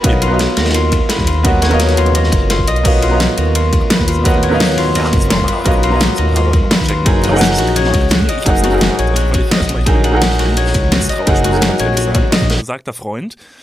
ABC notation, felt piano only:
X:1
M:4/4
L:1/16
Q:1/4=171
K:Blyd
V:1 name="Felt piano"
[B,FAcde]3 [F,B,cdea]12- [F,B,cdea] | [B,FAcdf]3 [F,B,Acde]12- [F,B,Acde] | [B,FAcde]3 [F,B,cdea]12- [F,B,cdea] | [B,FAcdf]3 [F,B,Acde]12- [F,B,Acde] |
[B,FAcde]3 [F,B,cdea]12- [F,B,cdea] | [F,DGAg]3 [F,DGAf]12- [F,DGAf] | [F,DGAf]3 [F,DGAf]12- [F,DGAf] | [F,DGAg]3 [F,DGAf]12- [F,DGAf] |
[F,DGAf]3 [F,DGAf]12- [F,DGAf] |]